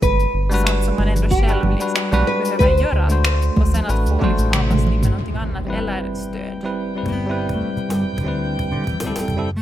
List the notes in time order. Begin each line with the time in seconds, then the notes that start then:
0.02 G1 B4, kick, high conga, cabasa
0.20 cabasa
0.34 G1
0.49 G3 D4 F#4, high conga, cabasa
0.54 B4
0.67 finger snap, cabasa
0.84 cabasa
0.98 G1, high conga
1.16 low conga, cabasa
1.31 G4, kick, cabasa
1.47 G3 D4 F#4 B4, cabasa
1.63 G1, high conga, low conga
1.79 G3 D4 F#4 B4, cabasa
1.96 finger snap, cabasa
2.11 B1 G3 D4 F#4 B4, high conga, low conga, cabasa
2.27 B4
2.45 cabasa
2.59 D2 C5, kick, high conga, cabasa
2.77 cabasa
2.92 D2
3.07 A3 D4 F#4, high conga, cabasa
3.12 C5
3.25 finger snap, cabasa
3.42 cabasa
3.57 D2, kick, high conga
3.74 low conga, cabasa
3.88 A1 A3 D4 F#4 B4, cabasa
4.06 D2, cabasa
4.19 A3 D4 F#4, kick, high tom, high conga
4.24 C5
4.38 A1, cabasa
4.53 finger snap, mid tom, cabasa
4.70 mid tom, high conga, cabasa
4.87 low conga
5.03 mid tom, cabasa
5.18 G5 G6, impact
5.65 G3 C4 E4
5.70 B4
6.63 G3 C4 E4 B4
6.95 G3 C4 E4 B4
7.26 G3 C4 E4
7.31 B4
8.23 G3 C4 E4
8.28 B4
9.04 G3 C4 E4 A4
9.36 G3 C4 E4 A4